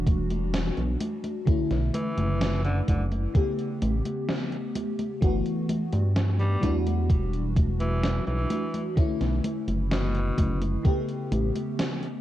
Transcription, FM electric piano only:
Already playing: E3 G3 D4 F#4
1.45 D3 A3 C#4 E4
3.33 C#3 A3 B3 G4
5.21 E3 A3 B3 F#4
6.61 E3 G3 D4 F#4
8.96 D3 A3 C#4 E4
10.83 C#3 A3 B3 G4

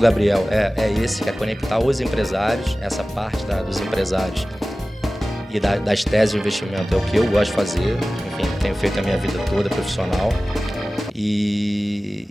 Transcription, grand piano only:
0.10 D#3 A#3 D#4 G4 D5
0.43 A#3 D#4 G4 A#4
0.77 A#3 D#4 G4 F5
0.96 G2
1.20 B3 F4 G4 D#5
1.63 B3 F4 G4 D5
1.81 C3 A#3 D#4 G4 C5
2.14 A#3 D#4 G4 C5
2.48 A#3 D#4 G4 C5
2.91 A#3 D#4 G4 D#5
3.34 A#3 D#4 G4 C5
3.51 A3 D#4 F4 C5
3.85 A3 D#4 F4 G4
4.18 A3 D#4 F4 D#5
4.61 A3 D#4 F4 G4
5.03 A3 D#4 F4 D#5
5.21 A#2 A#3 D#4 G4 D#5
5.63 A#3 D#4 G4 A#4
6.91 D#3 A#3 D#4 F4 G4 D5
7.33 A#3 D#4 F4 G4 D#5
7.67 A#3 D#4 F4 G4 D5
7.77 A#2
8.01 A#3 C#4 F4 G#4 C#5
8.19 D#3
8.31 A#3 D#4 F4 G4 C#5
8.61 G#2 B3 D#4 G#4 A#4 D#5
9.04 B3 D#4 G#4 A#4 F5
9.37 B3 D#4 G#4 A#4 D5
9.70 B3 D#4 G#4 A#4 F5
10.01 B3 D#4 G#4 A#4 D#5
10.30 C4 D#4 F4 A4 D#5
10.74 C4 D#4 F4 A4 D5

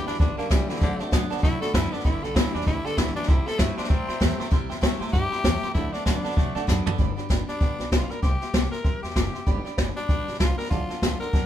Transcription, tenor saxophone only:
0.07 D4
0.20 D4
0.38 A#3
0.52 G3
0.69 D3
0.82 D3
1.43 E4
1.62 A4
1.74 E4
1.92 D4
2.05 E4
2.24 A4
2.36 E4
2.54 D4
2.66 E4
2.86 A4
2.98 E4
3.16 D4
3.28 E4
3.47 A4
3.59 E4
3.78 D4
3.89 C4
5.13 G4
5.74 E4
5.93 D4
6.06 D4
7.49 D4
7.92 F4
8.11 A#4
8.22 G4
8.72 A#4
9.02 G4
9.96 D4
10.40 F4
10.58 A#4
10.70 F4
11.20 A#4

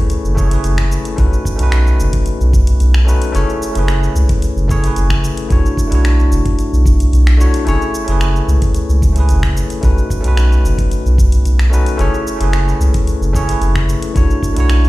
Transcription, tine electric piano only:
Already playing: A3 C#4 E4 G#4 B4 C#5
0.35 A3 C#4 E4 G#4 C#5
0.47 A3 C#4 E4
0.53 G#4 B4
1.16 A3 C#4 D#4 F#4 B4
1.56 A3 C#4 D#4
1.61 F#4 B4
3.05 A3 C#4 D#4 F#4 B4
3.32 A3 C#4 E4 G#4 C#5
3.72 A3 C#4 E4
3.77 G#4 B4
4.68 A3 C#4 E4 G#4 C#5
4.80 A3 C#4 E4
4.86 G#4 B4
5.49 A3 D4 E4 F#4 C#5
5.88 A3 D4 E4
5.93 F#4 C#5
7.38 A3 D4 E4 F#4 C#5
7.65 A3 C#4 E4 G#4 C#5
8.04 A3 C#4 E4
8.10 G#4 B4
9.13 A3 C#4 E4
9.18 G#4 B4
9.81 A3 C#4 D#4 F#4 B4
10.21 A3 C#4 D#4
10.26 F#4 B4
11.70 A3 C#4 D#4 F#4 B4
11.97 A3 C#4 E4 G#4 C#5
12.36 A3 C#4 E4
12.42 G#4 B4
13.33 A3 C#4 E4 G#4 C#5
13.45 A3 C#4 E4
13.50 G#4 B4
14.14 A3 D4 E4 F#4 C#5
14.53 A3 D4 E4
14.58 F#4 C#5

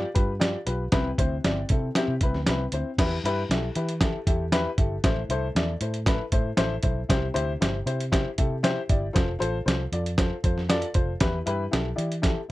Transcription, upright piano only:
0.14 F4 G4 B4
0.40 F4 G4 D5
0.66 F4 G4 B4
0.92 C3 C4 E4 B4
1.18 C4 E4 C5
1.44 C4 E4 D5
1.70 C4 E4 A4
1.97 C4 E4 G4
2.23 C4 E4 B4
2.48 C4 E4 B4
2.73 C4 E4 C5
2.99 E3 E4 G4 B4
3.25 E4 G4 B4
3.51 E4 G4 A4
3.76 E4 G4 B4
4.01 E4 G4 A4
4.27 E4 G4 A4
4.53 E4 G4 B4
4.78 E4 G4 A4
5.04 A2 E4 A4 C5
5.30 E4 A4 C5
5.56 E4 A4 D5
5.81 E4 A4 C5
6.07 E4 A4 B4
6.32 E4 A4 C5
6.57 E4 A4 C5
6.83 E4 A4 C5
7.09 C3 E4 G4 C5
7.34 E4 G4 C5
7.61 E4 G4 C5
7.86 E4 G4 C5
8.12 E4 G4 C5
8.38 E4 G4 A4
8.63 E4 G4 C5
8.89 E4 G4 D5
9.13 F4 A4 C5
9.39 F4 A4 C5
9.65 F4 A4 C5
9.92 F4 A4 D5
10.18 F4 A4 C5
10.43 F4 A4 C5
10.69 F4 A4 D5
10.94 F4 A4 C5
11.21 E3 E4 G4 B4
11.46 E4 G4 B4
11.71 E4 G4 A4
11.96 E4 G4 D5
12.22 E4 G4 A4

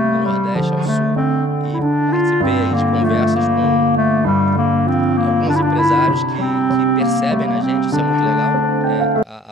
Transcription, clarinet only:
Already playing: A3
0.25 G3
0.55 F3
0.87 A3
1.17 C4
1.73 E4
1.81 D4
2.12 F4
2.42 C4
2.74 A#3
3.04 A3
3.35 A#3
3.97 A3
4.27 G3
4.58 A#3
4.88 C4
5.18 A#3
5.48 D4
5.56 E4
5.62 D4
5.78 E4
6.40 C4
7.00 A#3
7.31 A3
7.45 A#3
7.62 C4
7.93 D4

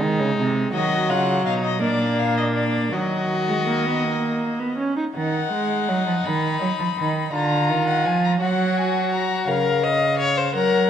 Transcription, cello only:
0.02 D#3
0.20 C#3
0.38 C3
0.74 D#3
1.10 C#3
1.46 B2
1.82 A#2
2.92 D#3
5.16 D#3
5.52 G#3
5.88 F#3
6.07 F3
6.24 D#3
6.61 F#3
6.79 F3
6.98 D#3
7.33 D3
7.69 D#3
8.05 F3
8.41 F#3
9.48 C#3
10.55 F#3

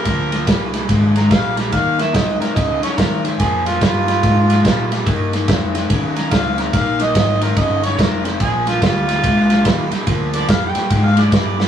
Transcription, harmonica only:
Already playing: A#4
1.17 A#5
1.32 F5
1.58 A#5
1.73 F5
2.00 E5
2.15 D#5
2.41 A#4
2.56 D#5
2.83 C#5
2.97 A#4
3.39 G#4
3.67 F4
3.82 F4
6.17 A#5
6.32 F5
6.60 A#5
6.75 F5
7.01 D#5
7.16 D#5
7.42 A#4
7.58 D#5
7.84 C#5
8.00 A#4
8.41 G#4
8.68 F4
8.83 F4
10.35 D5
10.49 F5
10.64 G5
11.05 F5
11.19 D5
11.33 D5

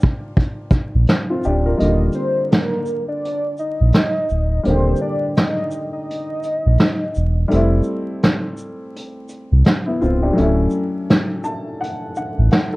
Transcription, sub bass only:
0.95 A#1
1.45 D1
1.80 D#1
3.80 A#1
4.30 D1
4.66 D#1
6.66 A#1
7.16 E1
7.52 F1
9.52 C2
10.02 C#1
10.38 D1
12.38 A1

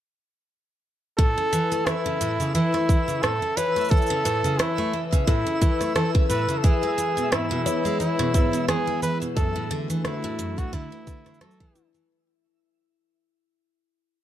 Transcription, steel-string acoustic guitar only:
1.18 A2
1.38 C#3
1.53 E3
1.72 A3
1.87 E3
2.06 C#3
2.21 A2
2.40 C#3
2.55 E3
2.74 A3
2.89 E3
3.08 C#3
3.23 A2
3.42 C#3
3.57 E3
3.76 A3
3.91 E3
4.10 C#3
4.25 A2
4.44 C#3
4.59 E3
4.78 A3
4.93 E3
5.12 C#3
5.27 A2
5.46 C#3
5.61 E3
5.81 A3
5.95 E3
6.15 C#3
6.30 A2
6.49 C#3
6.64 E3
6.83 G#3
6.98 E3
7.17 B2
7.32 G#2
7.51 B2
7.66 E3
7.85 G#3
8.00 E3
8.19 B2
8.34 G#2
8.53 B2
8.68 E3
8.87 G#3
9.02 E3
9.22 B2
9.37 F#2
9.56 A2
9.71 D3
9.90 E3
10.05 D3
10.24 A2
10.39 F#2
10.73 D3
10.92 E3
11.07 D3
11.26 D3
11.41 F#3
11.60 E3
11.75 D3
11.94 E3

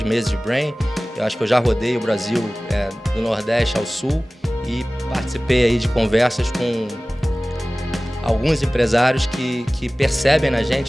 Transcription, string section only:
Already playing: C3 C4 D#4 A#4
0.78 C3 C4 D#4 A#4
1.30 C3 C4 D#4 A#4
1.65 F3 C4 D#4 G#4
3.57 F3 C4 D#4 G#4
4.43 C3 C4 D#4 A#4
6.36 C3 C4 D#4 A#4
6.88 C3 C4 D#4 A#4
7.23 F3 C4 D#4 G#4
9.15 F3 C4 D#4 G#4
10.01 C3 C4 D#4 A#4

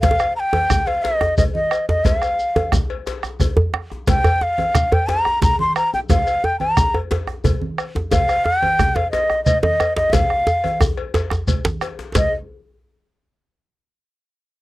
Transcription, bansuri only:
0.01 F5
0.36 G5 A#5
0.87 F5
1.03 D#5
1.37 D#5
1.54 D#5
1.89 D#5
2.05 F5
4.09 G5
4.43 F5
4.93 G5
5.09 A#5
5.43 A#5
5.60 C6
5.77 A#5
5.94 G5
6.10 F5
6.45 G5
6.60 A#5
8.12 F5
8.45 G5
8.95 F5
9.11 D#5
9.44 D#5
9.62 D#5
9.96 D#5
10.13 F5
12.17 D#5

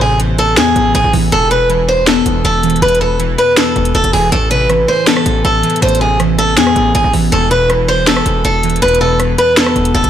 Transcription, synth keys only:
Already playing: A2 E3 B3
0.00 C3
0.20 E3
0.57 B3
0.76 A2
1.13 E3
1.32 E2
1.51 B2
1.70 E3
2.07 B3
2.25 E2
2.64 E3
2.82 E2
3.01 B2
3.19 E3
3.57 B3
3.76 E2
4.14 E3
4.33 A2
4.52 C3
4.69 E3
5.07 B3
5.26 A2
5.63 E3
5.82 A2
6.01 C3
6.20 E3
6.58 B3
6.76 A2
7.14 E3
7.33 E2
7.51 B2
7.70 E3
8.07 B3
8.25 E2
8.64 E3
8.82 E2
9.01 B2
9.19 E3
9.57 B3
9.76 E2

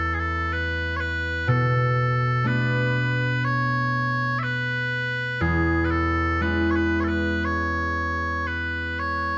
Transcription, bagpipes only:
Already playing: A4
0.14 G#4
0.19 A4
0.53 B4
0.96 B4 C#5
1.49 A4
2.47 B4
3.44 C#5
4.39 E5
4.43 B4
5.41 G#4
5.85 B4
5.91 A4
6.42 B4
6.71 C#5
6.75 B4
7.00 A4 C#5
7.08 B4
7.45 C#5
8.47 B4
8.99 C#5

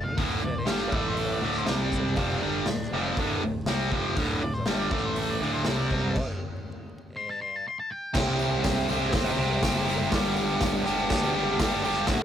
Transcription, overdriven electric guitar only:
0.18 D2 A2 D3
0.42 D2 A2
0.66 G2 D3 G3
0.92 A2 E3 A3
1.42 D2 A2 D3
1.66 C3 G3 C4
2.17 F2 C3 F3
2.42 G2 D3 G3
2.68 D2 A2
2.93 F2 C3 F3
3.18 D2 A2 D3
3.43 D2 A2
3.67 C3 G3 C4
3.92 F2 C3 F3
4.17 D2 A2 D3
4.42 D2 A2
4.66 G2 D3 G3
4.91 A2 E3 A3
5.42 D2 A2 D3
5.66 C3 G3 C4
8.14 C3 G3 C4 E4 G4 C5
8.89 C4 E4 G4 C5
9.13 C4 E4 G4 C5
9.37 C4 E4 G4 C5
9.63 C3 G3 C4 E4 G4 C5
9.87 C4 E4 G4 C5
10.13 G2 D3 G3 B3 D4 G4
10.86 G3 B3 D4 G4
11.11 G3 B3 D4 G4
11.34 G3 B3 D4 G4
11.60 G2 D3 G3 B3 D4 G4
11.84 G3 B3 D4 G4
12.08 D2 A2 D3 A3 F#4

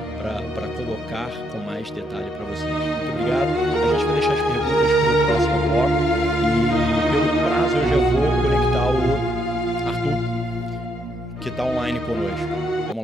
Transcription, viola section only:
0.05 F#3 D#4
0.45 A#3 F#4
0.85 F#3 D#4
1.26 A#3 F#4
1.65 F#3 D#4
2.05 A#3 F#4
2.44 D#4
3.18 F4
3.54 F#4
3.74 A#4
3.91 G#4
4.63 A#4
5.31 F4
5.66 F4
6.71 D#4
7.45 F4
7.82 F#4
8.19 G#4
8.98 F4
11.39 D#4
12.16 F4
12.55 F#4

